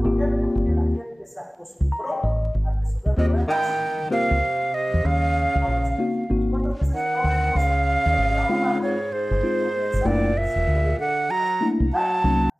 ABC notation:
X:1
M:4/4
L:1/16
Q:"Swing 16ths" 1/4=96
K:Ab
V:1 name="Flute"
z16 | z4 e2 g4 f4 e2 | f8 z4 _g4 | f8 d2 c6 |
=d2 _f4 _g2 b2 z2 =a4 |]
V:2 name="Tine electric piano"
[B,CFG]6 z6 b g e2 | z4 [B,CFG]2 z4 [B,CFB]2 z4 | z6 [B,CE_G]2 [B,CEG]2 z6 | z6 [A,CEF]2 z4 [A,CEF]2 z2 |
[=A,B,=D_F]2 z8 [A,B,DF]2 z2 [_G,A,B,_DE]2 |]
V:3 name="Tenor saxophone" clef=bass
z16 | z4 C,2 E,4 C,4 C,2 | D,8 z4 E,4 | D,8 A,,2 A,,6 |
B,,2 B,,4 =D,2 _G,2 z2 G,4 |]
V:4 name="Fingered electric bass" clef=bass
A,,,3 G,,, E,,2 z4 z D,, z2 =A,,,2 | A,,,3 C,, E,,2 z4 z D,, z3 _F,, | E,,3 D,, B,,,2 z2 A,,,3 D,, z2 =D,,2 | D,,3 E,, A,,,2 z4 z G,,, z3 G,,, |
_G,,,3 _F,,, =D,,2 z4 z C,, z2 C,,2 |]